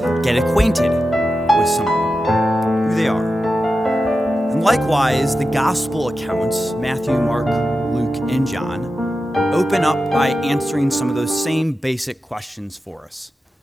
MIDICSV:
0, 0, Header, 1, 2, 480
1, 0, Start_track
1, 0, Key_signature, 0, "minor"
1, 0, Tempo, 751880
1, 26, Time_signature, 3, 2, 24, 8
1, 1945, Tempo, 816327
1, 2915, Key_signature, -1, "minor"
1, 3865, Tempo, 766284
1, 7191, End_track
2, 0, Start_track
2, 0, Title_t, "Grand piano"
2, 0, Program_c, 0, 0
2, 0, Control_c, 0, 64, 127
2, 18, Note_on_c, 0, 71, 71
2, 24, Note_on_c, 0, 40, 70
2, 30, Note_on_c, 0, 68, 55
2, 34, Control_c, 0, 64, 0
2, 155, Control_c, 0, 64, 127
2, 239, Note_on_c, 0, 72, 76
2, 243, Note_off_c, 0, 71, 0
2, 258, Note_on_c, 0, 52, 53
2, 472, Note_off_c, 0, 72, 0
2, 494, Note_on_c, 0, 74, 83
2, 499, Note_on_c, 0, 47, 48
2, 717, Note_off_c, 0, 68, 0
2, 718, Note_on_c, 0, 76, 88
2, 726, Note_off_c, 0, 52, 0
2, 735, Note_on_c, 0, 52, 56
2, 743, Note_off_c, 0, 74, 0
2, 952, Note_on_c, 0, 80, 101
2, 973, Note_off_c, 0, 76, 0
2, 979, Note_on_c, 0, 56, 62
2, 1184, Note_off_c, 0, 80, 0
2, 1191, Note_on_c, 0, 83, 103
2, 1200, Note_off_c, 0, 52, 0
2, 1210, Note_on_c, 0, 52, 60
2, 1427, Note_off_c, 0, 47, 0
2, 1428, Note_off_c, 0, 40, 0
2, 1435, Note_on_c, 0, 81, 93
2, 1440, Note_off_c, 0, 56, 0
2, 1444, Note_off_c, 0, 52, 0
2, 1450, Note_off_c, 0, 83, 0
2, 1451, Note_on_c, 0, 72, 68
2, 1457, Note_on_c, 0, 45, 82
2, 1462, Control_c, 0, 64, 0
2, 1559, Control_c, 0, 64, 127
2, 1697, Note_on_c, 0, 57, 58
2, 1941, Note_on_c, 0, 52, 57
2, 2165, Note_off_c, 0, 81, 0
2, 2166, Note_off_c, 0, 57, 0
2, 2174, Note_on_c, 0, 57, 64
2, 2174, Note_on_c, 0, 81, 76
2, 2288, Note_off_c, 0, 81, 0
2, 2293, Note_on_c, 0, 77, 74
2, 2410, Note_off_c, 0, 77, 0
2, 2418, Note_on_c, 0, 76, 79
2, 2419, Note_on_c, 0, 60, 68
2, 2535, Note_off_c, 0, 76, 0
2, 2544, Note_on_c, 0, 74, 73
2, 2644, Note_off_c, 0, 72, 0
2, 2651, Note_off_c, 0, 57, 0
2, 2660, Note_on_c, 0, 57, 59
2, 2890, Note_off_c, 0, 52, 0
2, 2890, Note_off_c, 0, 74, 0
2, 2893, Note_off_c, 0, 45, 0
2, 2894, Note_on_c, 0, 79, 72
2, 2899, Note_off_c, 0, 60, 0
2, 2903, Note_off_c, 0, 57, 0
2, 2906, Note_on_c, 0, 72, 61
2, 2915, Note_on_c, 0, 38, 57
2, 2921, Control_c, 0, 64, 0
2, 3013, Control_c, 0, 64, 127
2, 3135, Note_off_c, 0, 72, 0
2, 3139, Note_on_c, 0, 77, 71
2, 3153, Note_on_c, 0, 45, 43
2, 3154, Note_off_c, 0, 79, 0
2, 3154, Note_on_c, 0, 69, 55
2, 3391, Note_on_c, 0, 50, 46
2, 3623, Note_on_c, 0, 57, 45
2, 3839, Note_off_c, 0, 69, 0
2, 3851, Note_on_c, 0, 76, 65
2, 3863, Note_on_c, 0, 53, 48
2, 3867, Note_on_c, 0, 69, 54
2, 3877, Note_off_c, 0, 77, 0
2, 4084, Note_off_c, 0, 45, 0
2, 4087, Note_off_c, 0, 57, 0
2, 4097, Note_on_c, 0, 57, 49
2, 4321, Note_off_c, 0, 76, 0
2, 4326, Note_off_c, 0, 50, 0
2, 4328, Note_off_c, 0, 38, 0
2, 4330, Note_off_c, 0, 69, 0
2, 4338, Note_off_c, 0, 53, 0
2, 4338, Note_off_c, 0, 57, 0
2, 4342, Note_on_c, 0, 74, 68
2, 4343, Note_on_c, 0, 38, 63
2, 4352, Note_on_c, 0, 65, 56
2, 4361, Control_c, 0, 64, 0
2, 4468, Control_c, 0, 64, 127
2, 4569, Note_off_c, 0, 74, 0
2, 4574, Note_off_c, 0, 65, 0
2, 4581, Note_on_c, 0, 46, 48
2, 4588, Note_on_c, 0, 77, 83
2, 4596, Note_on_c, 0, 69, 57
2, 4824, Note_on_c, 0, 50, 47
2, 5058, Note_on_c, 0, 58, 51
2, 5304, Note_on_c, 0, 53, 55
2, 5519, Note_off_c, 0, 46, 0
2, 5522, Note_off_c, 0, 77, 0
2, 5526, Note_off_c, 0, 58, 0
2, 5526, Note_off_c, 0, 69, 0
2, 5535, Note_on_c, 0, 58, 57
2, 5756, Note_off_c, 0, 38, 0
2, 5758, Note_off_c, 0, 50, 0
2, 5765, Note_on_c, 0, 79, 84
2, 5769, Note_off_c, 0, 53, 0
2, 5772, Note_off_c, 0, 58, 0
2, 5773, Note_on_c, 0, 43, 68
2, 5776, Note_on_c, 0, 70, 71
2, 5794, Control_c, 0, 64, 0
2, 5889, Control_c, 0, 64, 127
2, 5994, Note_off_c, 0, 79, 0
2, 6000, Note_off_c, 0, 70, 0
2, 6007, Note_on_c, 0, 77, 86
2, 6015, Note_on_c, 0, 50, 55
2, 6023, Note_on_c, 0, 69, 61
2, 6235, Note_off_c, 0, 77, 0
2, 6244, Note_off_c, 0, 69, 0
2, 6247, Note_on_c, 0, 79, 91
2, 6260, Note_on_c, 0, 70, 64
2, 6261, Note_on_c, 0, 58, 51
2, 6497, Note_on_c, 0, 67, 53
2, 6745, Note_on_c, 0, 62, 55
2, 6953, Note_off_c, 0, 50, 0
2, 6979, Note_off_c, 0, 67, 0
2, 6989, Note_on_c, 0, 67, 52
2, 7191, Note_off_c, 0, 43, 0
2, 7191, Note_off_c, 0, 58, 0
2, 7191, Note_off_c, 0, 62, 0
2, 7191, Note_off_c, 0, 67, 0
2, 7191, Note_off_c, 0, 70, 0
2, 7191, Note_off_c, 0, 79, 0
2, 7191, End_track
0, 0, End_of_file